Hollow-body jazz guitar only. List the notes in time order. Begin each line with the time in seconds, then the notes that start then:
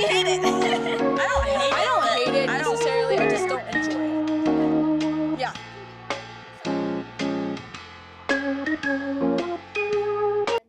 0.44 D#3 A#3 C#4 F#4
0.99 D#3 A#3 C#4 F#4
2.26 D#3 A#3 C#4 F#4
3.18 D#3 A#3 C#4 F#4
4.46 D#3 A#3 C#4 F#4
6.66 F3 G#3 C#4
7.19 F3 G#3 C#4
9.21 F3 A#3 C#4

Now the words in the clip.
hate it. I don't Yeah, hate it. i don't hate it I don't necessarily i wear just don't enjoy it I got that one. yeah You want to make yourself presentable for how you want to represent yourself. So that's like why